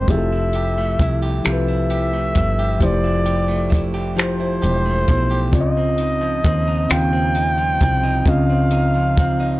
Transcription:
0.00 0.77 C4 medium
0.00 0.32 G4 medium
0.00 0.17 A#4 medium
0.00 0.12 C5 medium
0.08 0.95 F1 medium
0.08 0.92 F3 medium
0.08 1.44 F3 medium
0.08 0.93 E4 medium
0.08 0.93 G4 medium
0.08 0.16 G#4 medium
0.08 1.31 E5 medium
0.08 kick loud
0.08 closed hi-hat medium
0.17 0.97 A4 medium
0.32 0.99 E4 soft
0.53 1.21 G4 medium
0.53 closed hi-hat soft
0.78 2.12 A3 medium
0.99 1.41 C2 medium
0.99 1.67 E4 medium
0.99 kick medium
0.99 closed hi-hat medium
1.22 1.89 G4 medium
1.44 2.32 C2 medium
1.44 2.29 F3 medium
1.44 2.80 F3 medium
1.44 2.29 E4 medium
1.44 2.29 G4 medium
1.44 1.52 A4 medium
1.44 2.86 E5 medium
1.44 finger snap medium
1.44 closed hi-hat medium
1.53 2.33 B4 medium
1.68 2.34 E4 medium
1.90 2.58 G4 medium
1.90 closed hi-hat soft
2.13 3.47 A3 medium
2.35 2.77 G1 medium
2.35 3.03 E4 medium
2.35 kick medium
2.35 closed hi-hat medium
2.59 3.25 G4 medium
2.79 4.59 F1 medium
2.79 3.64 F3 medium
2.79 4.16 F3 medium
2.79 3.65 E4 medium
2.79 3.65 G4 medium
2.79 3.66 C5 medium
2.79 kick medium
2.79 closed hi-hat medium
2.84 3.92 D5 medium
3.04 3.69 E4 soft
3.25 3.93 G4 medium
3.25 closed hi-hat soft
3.48 4.84 A3 medium
3.70 4.39 E4 medium
3.70 kick medium
3.70 closed hi-hat medium
3.94 4.61 G4 medium
4.16 5.01 F3 medium
4.16 6.03 F3 medium
4.16 5.01 E4 medium
4.16 5.02 G4 medium
4.16 5.02 C5 medium
4.16 finger snap medium
4.16 closed hi-hat medium
4.20 5.51 C5 medium
4.40 5.07 E4 medium
4.62 5.04 E1 medium
4.62 5.29 G4 medium
4.62 closed hi-hat soft
4.86 5.63 A3 medium
5.08 5.54 B1 medium
5.08 5.63 E4 medium
5.08 kick medium
5.08 closed hi-hat medium
5.31 5.62 G4 medium
5.51 6.40 C#2 medium
5.51 6.37 C#3 medium
5.51 6.89 C#3 medium
5.51 6.37 C4 medium
5.51 6.38 F4 medium
5.51 5.60 D5 medium
5.51 kick loud
5.51 closed hi-hat medium
5.57 6.93 D#5 loud
5.57 6.41 D#5 medium
5.77 6.44 C4 medium
5.98 6.66 D#4 medium
5.98 closed hi-hat soft
6.21 7.57 F3 medium
6.44 6.86 D#2 medium
6.44 7.12 C4 medium
6.44 kick loud
6.44 closed hi-hat medium
6.68 7.35 D#4 medium
6.89 7.77 D#2 medium
6.89 7.74 C#3 medium
6.89 8.26 C#3 medium
6.89 7.74 C4 medium
6.89 7.75 F4 medium
6.89 7.75 F5 medium
6.89 8.31 G5 loud
6.89 finger snap medium
6.89 closed hi-hat medium
7.13 7.80 C4 medium
7.35 8.02 D#4 medium
7.35 closed hi-hat soft
7.58 8.94 F3 medium
7.80 8.23 C2 medium
7.80 8.49 C4 medium
7.80 kick medium
7.80 closed hi-hat medium
8.03 8.70 D#4 medium
8.25 9.60 C#2 loud
8.25 9.10 C#3 medium
8.25 9.60 C#3 medium
8.25 9.10 C4 medium
8.25 9.11 F4 medium
8.25 9.12 D#5 medium
8.25 kick loud
8.25 closed hi-hat medium
8.30 9.60 F5 medium
8.50 9.16 C4 medium
8.70 9.39 D#4 medium
8.70 closed hi-hat soft
8.94 9.60 F3 medium
9.17 9.60 C4 medium
9.17 kick loud
9.17 closed hi-hat medium
9.40 9.60 D#4 medium

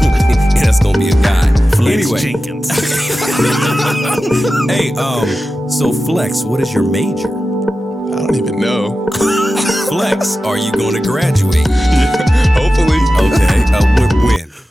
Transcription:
0.00 0.13 F#1 medium
0.00 1.82 G3 medium
0.00 1.82 B3 medium
0.00 1.82 A4 loud
0.00 1.25 G5 loud
0.00 kick medium
0.00 shaker medium
0.20 kick loud
0.20 shaker medium
0.33 0.57 G1 loud
0.33 shaker medium
0.50 shaker medium
0.64 kick loud
0.64 shaker medium
0.81 0.91 G1 loud
0.81 mid tom loud
0.81 shaker medium
0.94 1.11 A3 medium
0.94 1.11 B3 medium
0.94 1.11 D4 medium
0.94 1.11 G4 medium
0.94 cross-stick medium
0.94 mid tom medium
0.94 shaker soft
1.11 1.22 B1 loud
1.11 shaker medium
1.25 kick loud
1.25 clap medium
1.25 shaker medium
1.42 1.53 A1 medium
1.42 shaker soft
1.55 1.69 A1 loud
1.55 shaker medium
1.73 cross-stick medium
1.73 mid tom loud
1.73 shaker medium
1.85 2.43 B2 medium
1.85 6.72 D3 medium
1.85 2.43 A3 medium
1.85 11.61 B3 medium
1.85 2.43 C#4 medium
1.85 2.43 D4 medium
1.85 2.43 F#4 loud
1.85 11.61 A4 medium
1.85 cross-stick medium
1.85 shaker medium
2.05 shaker soft
2.34 cross-stick medium
2.34 shaker medium
2.47 shaker medium
2.64 shaker medium
2.78 cross-stick medium
2.95 shaker soft
3.09 shaker medium
3.26 shaker medium
3.38 3.56 B2 medium
3.38 3.56 A3 medium
3.38 3.56 C#4 medium
3.38 3.56 D4 medium
3.38 3.56 F#4 medium
3.38 cross-stick medium
3.38 shaker soft
3.56 shaker medium
3.69 shaker medium
3.87 shaker soft
4.01 shaker soft
4.18 cross-stick medium
4.18 shaker medium
4.30 4.88 B2 medium
4.30 4.88 A3 medium
4.30 4.88 C#4 medium
4.30 4.88 D4 medium
4.30 4.88 F#4 loud
4.30 cross-stick medium
4.30 shaker medium
4.50 shaker soft
4.79 cross-stick medium
4.79 shaker medium
4.92 shaker medium
5.10 shaker medium
5.23 cross-stick medium
5.40 shaker soft
5.54 shaker medium
5.72 shaker soft
5.84 6.01 B2 medium
5.84 6.01 A3 medium
5.84 6.01 C#4 medium
5.84 6.01 D4 medium
5.84 6.01 F#4 medium
5.84 cross-stick medium
5.84 shaker soft
6.01 shaker medium
6.15 shaker medium
6.33 shaker soft
6.47 shaker soft
6.63 cross-stick medium
6.63 shaker medium
6.76 11.62 G3 medium
6.76 7.33 A3 medium
6.76 7.33 B3 medium
6.76 7.33 D4 medium
6.76 7.33 G4 loud
6.76 cross-stick medium
6.76 shaker medium
6.95 shaker medium
7.25 cross-stick medium
7.25 shaker medium
7.37 shaker medium
7.55 shaker medium
7.68 cross-stick medium
7.85 shaker soft
7.99 shaker medium
8.16 shaker medium
8.28 8.46 A3 medium
8.28 8.46 B3 medium
8.28 8.46 D4 medium
8.28 8.46 G4 medium
8.28 cross-stick medium
8.28 shaker soft
8.46 shaker medium
8.59 shaker medium
8.77 shaker soft
8.91 shaker medium
9.07 cross-stick medium
9.07 shaker medium
9.20 9.78 A3 medium
9.20 9.78 B3 medium
9.20 9.78 D4 medium
9.20 9.78 G4 loud
9.20 cross-stick medium
9.20 shaker medium
9.39 shaker soft
9.51 shaker medium
9.69 cross-stick medium
9.69 shaker medium
9.82 shaker medium
9.99 shaker medium
10.12 cross-stick loud
10.12 shaker medium
10.30 shaker soft
10.43 shaker medium
10.61 shaker soft
10.73 10.91 A3 medium
10.73 10.91 B3 medium
10.73 10.91 D4 medium
10.73 10.91 G4 medium
10.73 cross-stick medium
10.73 shaker soft
10.90 shaker medium
11.04 high tom medium
11.04 shaker medium
11.22 mid tom medium
11.22 shaker soft
11.35 mid tom medium
11.35 shaker medium
11.52 floor tom medium
11.52 shaker medium
11.65 12.04 B1 loud
11.65 14.36 D3 medium
11.65 12.23 A3 loud
11.65 14.36 B3 medium
11.65 12.23 C#4 medium
11.65 12.23 D4 medium
11.65 12.23 F#4 loud
11.65 14.08 A4 loud
11.65 12.30 F#5 loud
11.65 kick loud
11.65 cross-stick medium
11.65 crash loud
11.65 shaker medium
11.84 shaker medium
11.96 open hi-hat medium
12.14 cross-stick medium
12.14 shaker medium
12.27 12.91 A5 loud
12.27 kick medium
12.27 shaker medium
12.44 kick loud
12.44 shaker medium
12.57 12.82 F#1 medium
12.57 cross-stick loud
12.75 shaker medium
12.88 13.26 A1 loud
12.88 13.22 B5 loud
12.88 kick loud
12.88 shaker medium
13.06 shaker medium
13.18 13.36 A3 medium
13.18 13.36 C#4 medium
13.18 13.36 D4 medium
13.18 13.36 F#4 medium
13.18 13.81 A5 loud
13.18 cross-stick medium
13.18 open hi-hat soft
13.18 shaker soft
13.35 13.46 A1 medium
13.35 shaker medium
13.49 13.73 B1 loud
13.49 kick loud
13.49 clap medium
13.49 shaker medium
13.67 shaker soft
13.80 14.04 B1 medium
13.80 14.14 A5 loud
13.80 shaker medium
13.97 cross-stick medium
13.97 mid tom loud
13.97 shaker medium
14.10 14.36 B1 loud
14.10 14.36 A3 loud
14.10 14.36 C#4 medium
14.10 14.36 D4 medium
14.10 14.36 F#4 loud
14.10 14.36 B4 loud
14.10 14.36 B5 loud
14.10 kick loud
14.10 cross-stick loud
14.10 shaker medium
14.29 shaker medium

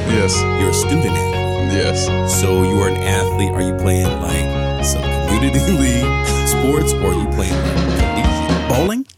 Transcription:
0.00 0.10 F3 soft
0.00 0.15 F3 medium
0.00 0.38 G#3 medium
0.10 0.30 F#1 medium
0.10 2.06 F#3 medium
0.10 0.33 A#4 medium
0.10 0.58 A#4 soft
0.34 0.55 F#1 medium
0.34 0.83 F#4 soft
0.34 0.83 G#4 medium
0.59 0.79 F#1 medium
0.59 1.07 A#4 medium
0.83 1.04 F#1 medium
0.83 1.32 F#4 medium
0.83 1.08 A#4 medium
1.08 1.29 F#1 medium
1.08 2.07 A#4 medium
1.08 1.34 A#4 medium
1.33 1.53 F#1 medium
1.33 1.81 F#4 medium
1.33 2.07 C#5 medium
1.58 1.78 F#1 medium
1.58 3.55 C#4 soft
1.82 2.03 F#1 medium
1.82 2.31 F#4 medium
2.07 2.28 F#1 medium
2.07 4.05 F#3 medium
2.07 2.56 A#4 medium
2.07 2.33 C#5 medium
2.32 2.52 F#1 medium
2.32 2.80 F#4 soft
2.32 3.27 A#4 medium
2.57 2.77 F#1 medium
2.57 3.05 A#4 medium
2.82 3.02 F#1 medium
2.82 3.30 F#4 soft
3.06 3.26 F#1 medium
3.06 4.05 A#4 medium
3.31 3.51 F#1 medium
3.31 3.79 F#4 medium
3.55 3.76 F#1 medium
3.55 5.53 C#4 medium
3.80 4.07 F#1 medium
3.80 4.10 F#4 medium
4.05 4.25 C#2 medium
4.05 6.01 C#3 medium
4.05 4.54 G#4 medium
4.05 4.12 B4 medium
4.30 4.50 C#2 medium
4.30 4.78 F4 soft
4.30 4.79 C#5 medium
4.55 4.75 C#2 medium
4.55 5.03 G#4 medium
4.80 5.00 C#2 medium
4.80 5.27 F4 soft
4.80 5.02 D#5 medium
5.04 5.24 C#2 medium
5.04 6.01 G#4 medium
5.04 5.27 C#5 medium
5.29 5.49 C#2 medium
5.29 5.77 F4 medium
5.29 6.05 C#5 medium
5.53 5.73 C#2 medium
5.53 7.49 C#4 medium
5.78 5.98 C#2 medium
5.78 6.25 F4 medium
6.02 6.23 C#2 medium
6.02 7.99 C#3 medium
6.02 6.51 G#4 medium
6.02 6.25 G#4 medium
6.27 6.48 C#2 medium
6.27 6.76 F4 soft
6.27 7.22 G#4 medium
6.51 6.72 C#2 medium
6.51 6.64 F#4 medium
6.64 7.00 G#4 soft
6.77 6.97 C#2 medium
6.77 7.24 F4 soft
7.01 7.21 C#2 medium
7.01 8.00 G#4 medium
7.25 7.46 C#2 medium
7.25 7.73 F4 medium
7.50 7.71 C#2 medium
7.50 8.27 C#4 soft
7.50 snare soft
7.63 snare medium
7.74 7.95 C#2 medium
7.74 8.04 F4 soft
7.74 snare medium
7.88 snare medium
7.99 8.20 D#2 medium
7.99 8.24 D#3 medium
7.99 8.87 D#3 medium
7.99 8.24 F#3 medium
7.99 8.24 C#4 medium
7.99 8.23 D#4 medium
7.99 8.47 A#4 medium
7.99 8.22 A#4 medium
7.99 8.25 F5 medium
7.99 kick loud
7.99 closed hi-hat medium
8.23 8.45 D#2 medium
8.23 8.47 C#4 soft
8.23 8.72 D#4 soft
8.23 8.48 D#4 soft
8.23 8.48 A#4 soft
8.23 8.75 D#5 medium
8.23 kick medium
8.23 closed hi-hat medium
8.48 8.69 D#2 medium
8.48 8.73 D#3 medium
8.48 8.73 F#3 medium
8.48 8.73 C#4 medium
8.48 8.73 D#4 medium
8.48 8.87 A#4 medium
8.48 8.72 A#4 medium
8.48 snare loud
8.48 closed hi-hat medium
8.73 8.87 D#2 medium
8.73 8.87 C#4 soft
8.73 8.87 D#4 soft
8.73 8.87 A#4 soft
8.73 8.87 B4 medium
8.73 closed hi-hat medium

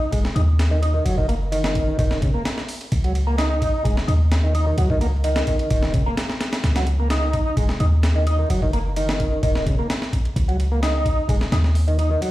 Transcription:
0.00 0.11 D#4 loud
0.12 0.30 D#1 loud
0.12 0.24 G#3 medium
0.12 kick loud
0.12 ride medium
0.25 snare medium
0.35 1.01 D#2 loud
0.35 0.42 D#4 medium
0.35 ride medium
0.59 snare loud
0.59 ride medium
0.71 0.81 D#3 medium
0.82 0.93 D#4 medium
0.82 ride medium
0.94 1.04 D#3 loud
1.05 1.94 F#1 medium
1.05 1.16 F#3 medium
1.05 ride medium
1.18 1.27 D#3 loud
1.18 kick loud
1.29 1.35 A#3 loud
1.29 ride medium
1.52 1.97 D#3 loud
1.52 ride medium
1.64 snare loud
1.75 kick medium
1.75 ride medium
1.99 2.40 D#1 loud
1.99 2.21 D#3 loud
1.99 kick loud
1.99 ride medium
2.11 snare medium
2.22 2.32 C#3 loud
2.22 kick medium
2.22 ride medium
2.34 2.43 A#3 medium
2.45 snare loud
2.45 ride medium
2.58 snare medium
2.69 open hi-hat medium
2.81 ride soft
2.92 3.68 C#2 medium
2.92 kick loud
2.92 ride medium
3.04 3.13 F#3 medium
3.04 ride soft
3.15 ride medium
3.27 3.36 A#3 medium
3.38 3.83 D#4 loud
3.38 snare loud
3.38 ride medium
3.62 kick medium
3.62 ride medium
3.84 4.02 D#1 loud
3.84 3.96 G#3 medium
3.84 kick loud
3.84 ride medium
3.97 snare medium
4.08 4.73 D#2 loud
4.08 4.14 D#4 medium
4.08 ride medium
4.32 snare loud
4.32 ride medium
4.44 4.53 D#3 medium
4.55 4.66 D#4 medium
4.55 ride medium
4.66 4.76 D#3 loud
4.78 5.42 C#2 medium
4.78 4.89 F#3 medium
4.78 ride medium
4.90 4.99 D#3 loud
4.90 kick loud
5.01 5.07 A#3 loud
5.01 ride medium
5.24 5.70 D#3 loud
5.24 ride medium
5.36 snare loud
5.47 kick medium
5.47 ride medium
5.59 ride soft
5.71 6.12 D#1 loud
5.71 5.93 D#3 loud
5.71 kick loud
5.71 ride medium
5.83 snare medium
5.94 6.04 C#3 loud
5.94 kick loud
5.94 ride medium
6.06 6.15 A#3 medium
6.17 snare loud
6.17 ride medium
6.29 snare medium
6.41 snare loud
6.41 ride medium
6.53 snare loud
6.53 ride medium
6.64 7.40 C#2 medium
6.64 snare loud
6.64 ride medium
6.76 6.85 F#3 medium
6.76 snare loud
6.76 ride medium
6.87 ride medium
7.00 7.08 A#3 medium
7.10 7.56 D#4 loud
7.10 snare loud
7.10 ride medium
7.33 kick medium
7.33 ride medium
7.57 7.74 D#1 loud
7.57 7.68 G#3 medium
7.57 kick loud
7.57 ride medium
7.69 snare medium
7.80 8.45 D#2 loud
7.80 7.86 D#4 medium
7.80 ride medium
8.03 snare loud
8.03 ride medium
8.16 8.25 D#3 medium
8.27 8.38 D#4 medium
8.27 ride medium
8.39 8.49 D#3 loud
8.50 9.38 F#1 medium
8.50 8.61 F#3 medium
8.50 ride medium
8.62 8.71 D#3 loud
8.62 kick loud
8.73 8.79 A#3 loud
8.73 ride medium
8.96 9.42 D#3 loud
8.96 ride medium
9.09 snare loud
9.20 kick medium
9.20 ride medium
9.43 9.84 D#1 loud
9.43 9.65 D#3 loud
9.43 kick loud
9.43 ride medium
9.55 snare medium
9.66 9.76 C#3 loud
9.66 kick loud
9.66 ride medium
9.79 9.87 A#3 medium
9.90 snare loud
9.90 ride medium
10.02 snare medium
10.13 kick loud
10.13 ride medium
10.25 ride soft
10.36 11.12 C#2 medium
10.36 kick loud
10.36 ride medium
10.48 10.57 F#3 medium
10.48 ride soft
10.60 ride medium
10.72 10.80 A#3 medium
10.83 11.28 D#4 loud
10.83 snare loud
10.83 ride medium
11.06 kick loud
11.06 ride medium
11.29 11.46 D#1 loud
11.29 11.41 G#3 medium
11.29 kick loud
11.29 ride medium
11.41 snare medium
11.52 12.17 D#2 loud
11.52 11.58 D#4 medium
11.52 snare loud
11.52 ride medium
11.64 snare soft
11.75 open hi-hat medium
11.88 11.97 D#3 medium
11.88 ride soft
11.99 12.10 D#4 medium
11.99 ride medium
12.10 12.21 D#3 loud
12.22 12.30 F#3 medium
12.22 ride medium

